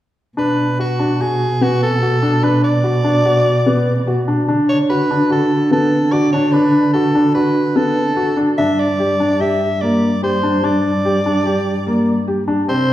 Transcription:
0.37 cello B2, felt piano D4, soprano saxophone B4
0.79 felt piano F#4, soprano saxophone F#4
0.99 felt piano D4
1.20 felt piano F#4, soprano saxophone G#4
1.61 felt piano B3, soprano saxophone F#4
1.83 soprano saxophone A4
2.02 felt piano F#4
2.22 felt piano D4
2.43 felt piano D4, soprano saxophone B4
2.64 soprano saxophone D5
2.83 felt piano F#4
3.04 felt piano D4
3.25 felt piano F#4
3.66 felt piano B3
4.07 felt piano F#4
4.28 felt piano D4
4.48 cello D3, felt piano D4
4.69 soprano saxophone C#5
4.90 felt piano F#4, soprano saxophone B4
5.11 felt piano D4
5.30 felt piano F#4, soprano saxophone A4
5.71 felt piano B3, soprano saxophone A4
6.12 felt piano F#4, soprano saxophone D5
6.33 felt piano D4, soprano saxophone C#5
6.52 felt piano D4, soprano saxophone B4
6.93 felt piano F#4, soprano saxophone A4
7.15 felt piano D4
7.35 felt piano F#4, soprano saxophone B4
7.76 felt piano B3, soprano saxophone A4
8.16 felt piano F#4
8.37 felt piano D4
8.58 cello G2, felt piano D4, soprano saxophone E5
8.79 soprano saxophone D5
8.99 felt piano G4
9.20 felt piano D4
9.40 felt piano G4, soprano saxophone E5
9.81 felt piano A#3, soprano saxophone D5
10.23 felt piano G4, soprano saxophone C5
10.43 felt piano D4
10.64 felt piano D4, soprano saxophone D5
11.05 felt piano G4
11.26 felt piano D4
11.46 felt piano G4
11.87 felt piano A#3
12.28 felt piano G4
12.48 felt piano D4
12.68 cello C3, felt piano C4, soprano saxophone C5

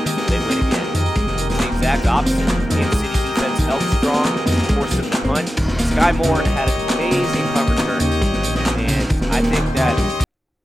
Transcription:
Already playing: analog synth pad D#3 G#3 A#4 G5
0.05 picked electric bass D#3, brass ensemble G4 G#4 A#4 D#5, closed hi-hat, tambourine
0.17 snare, tambourine
0.28 picked electric bass F3, kick, closed hi-hat, tambourine
0.39 snare, tambourine
0.50 picked electric bass C4, closed hi-hat, tambourine
0.61 kick, tambourine
0.72 picked electric bass F3, snare, clap, closed hi-hat, tambourine
0.83 snare, tambourine
0.94 detuned saw bass F2, picked electric bass D#3, brass ensemble G4 G#4 A#4 D#5, closed hi-hat, tambourine
1.06 tambourine
1.16 detuned saw bass F1, picked electric bass G#3, kick, closed hi-hat, tambourine
1.27 snare, tambourine
1.38 closed hi-hat, tambourine
1.49 detuned saw bass D#1, brass ensemble G4 G#4 A#4 D#5, snare, tambourine
1.60 snare, clap, closed hi-hat, tambourine
1.71 detuned saw bass D#1, snare, tambourine
1.82 picked electric bass D#3, snare, open hi-hat, tambourine
1.94 snare, tambourine
2.04 detuned saw bass F1, picked electric bass F3, kick, closed hi-hat, tambourine
2.16 snare, tambourine
2.26 picked electric bass C4, snare, closed hi-hat, tambourine
2.38 snare, tambourine
2.47 picked electric bass F3, snare, clap, closed hi-hat, tambourine
2.60 tambourine
2.70 detuned saw bass F2, picked electric bass D#3, brass ensemble G4 G#4 A#4 D#5, snare, closed hi-hat, tambourine
2.82 snare, tambourine
2.92 detuned saw bass C2, picked electric bass G#3, kick, closed hi-hat, tambourine
3.04 closed hi-hat, tambourine
3.14 kick, closed hi-hat, tambourine
3.26 tambourine
3.37 snare, clap, closed hi-hat, tambourine
3.48 snare, tambourine
3.58 picked electric bass D#3, brass ensemble G4 G#4 A#4 D#5, kick, closed hi-hat, tambourine
3.69 snare, tambourine
3.80 picked electric bass F3, snare, closed hi-hat, tambourine
3.92 kick, closed hi-hat, tambourine
4.02 picked electric bass C4, snare, closed hi-hat, tambourine
4.14 snare, closed hi-hat, tambourine
4.24 picked electric bass F3, snare, clap, closed hi-hat, tambourine
4.36 snare, tambourine
4.46 detuned saw bass F2, picked electric bass D#3, brass ensemble G4 G#4 A#4 D#5, snare, closed hi-hat, tambourine
4.52 snare, closed hi-hat
4.58 snare, closed hi-hat, tambourine
4.63 snare, closed hi-hat
4.69 picked electric bass G#3, kick, closed hi-hat, tambourine
4.80 snare, tambourine
4.91 detuned saw bass C2, picked electric bass F3, snare, closed hi-hat, tambourine
5.02 snare, tambourine
5.13 snare, clap, closed hi-hat, tambourine
5.24 detuned saw bass G#1, picked electric bass C4, tambourine
5.35 picked electric bass F3, snare, tambourine
5.47 snare, closed hi-hat, tambourine
5.57 detuned saw bass D#1, picked electric bass D#3, analog synth pad D#3 C#4 A#4 G5, kick, closed hi-hat, crash, tambourine, sub drop
5.68 snare, tambourine
5.79 picked electric bass A#3, snare, closed hi-hat, tambourine
5.90 snare, tambourine
6.01 picked electric bass D#3, snare, clap, closed hi-hat, tambourine
6.13 tambourine
6.23 detuned saw bass D#2, picked electric bass C#3, brass ensemble G4 C#5 D#5, snare, closed hi-hat, tambourine
6.34 snare, tambourine
6.45 detuned saw bass A#1, picked electric bass G3, kick, closed hi-hat, tambourine
6.57 closed hi-hat, tambourine
6.67 kick, closed hi-hat, tambourine
6.79 tambourine
6.89 snare, clap, closed hi-hat, tambourine
7.00 snare, tambourine
7.11 picked electric bass C#3, brass ensemble G4 C#5 D#5, snare, closed hi-hat, tambourine
7.23 snare, tambourine
7.33 picked electric bass D#3, snare, closed hi-hat, tambourine
7.45 snare, tambourine
7.55 picked electric bass A#3, closed hi-hat, tambourine
7.67 kick, tambourine
7.77 picked electric bass D#3, snare, clap, closed hi-hat, tambourine
7.88 snare, tambourine
8.00 detuned saw bass D#2, picked electric bass C#3, brass ensemble G4 C#5 D#5, closed hi-hat, tambourine
8.11 tambourine
8.21 detuned saw bass G1, picked electric bass G3, kick, closed hi-hat, tambourine
8.33 snare, tambourine
8.43 detuned saw bass A#1, closed hi-hat, tambourine
8.55 brass ensemble G4 C#5 D#5, snare, tambourine
8.66 snare, clap, closed hi-hat, tambourine
8.77 snare, tambourine
8.88 picked electric bass C#3, snare, open hi-hat, tambourine
8.99 snare, tambourine
9.10 detuned saw bass D#1, picked electric bass D#3, analog synth pad C6, kick, closed hi-hat, tambourine
9.21 snare, tambourine
9.32 picked electric bass A#3, snare, closed hi-hat, tambourine
9.43 snare, tambourine
9.53 picked electric bass D#3, snare, clap, closed hi-hat, tambourine
9.66 tambourine
9.76 detuned saw bass D#2, picked electric bass C#3, brass ensemble G4 C#5 D#5, snare, closed hi-hat, tambourine
9.88 snare, tambourine
9.97 detuned saw bass A#1, picked electric bass G3, kick, closed hi-hat, tambourine
10.10 closed hi-hat, tambourine
10.20 kick, closed hi-hat, tambourine

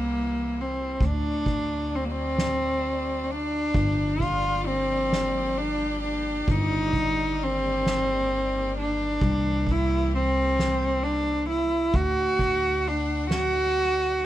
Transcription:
Already playing: upright bass C2, string section C3 E3 G3 A#3 E4, cello A#3
0.09 ride
0.54 ride
0.61 cello C4
1.00 upright bass D2, string section F#3 A3 D5, kick
1.05 cello D4
1.46 kick, ride
1.92 cello C4, ride
2.05 cello A#3
2.11 cello C4
2.38 snare, ride
2.83 ride
3.24 cello C4
3.29 cello D4, ride
3.74 upright bass G1, string section F3 G3 A#3 G4, kick, ride
4.20 cello F4, kick, ride
4.67 cello C4
5.12 snare
5.57 cello D4, ride
6.03 cello D4, ride
6.47 upright bass G1, string section D#3 G3 A#3, kick
6.51 cello D#4
6.93 kick
7.40 cello C4, ride
7.85 snare, ride
8.31 ride
8.77 cello D4, ride
9.20 upright bass C2, string section E3 G3 C4 G4, kick, ride
9.67 kick, ride
9.71 cello E4
10.13 cello C4, ride
10.59 snare, ride
11.04 cello D4, ride
11.49 cello E4, ride
11.92 upright bass D2, string section A3 D4 F#5, cello F#4, kick, ride
12.39 kick, ride
12.85 cello D4, ride
13.30 cello F#4, snare, ride
14.21 ride

